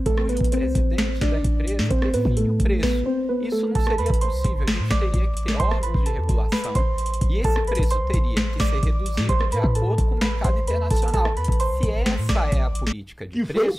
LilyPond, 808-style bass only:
\new Staff \with { instrumentName = "808-style bass" } { \clef bass \time 4/4 \key a \minor \tempo 4 = 130 a,,8. a,,8 c,16 a,,4 a,,8 a,,8. a,16 | a,,8 a,16 a,8. a,,8 r2 | a,,8 e,16 a,,8 c,16 gis,,8. a,16 a,,8 a,,4 | a,,8. a,,8 e,16 a,,8 r8 a,,4 a,,8 |
a,,8. a,,8 c,16 a,,4 a,,8 a,,8. a,16 | a,,8 a,16 a,8. a,,4 a,,8 e,8 a,,8 | a,,8 e,16 a,,8 c,16 gis,,8. a,16 a,,8 a,,4 | }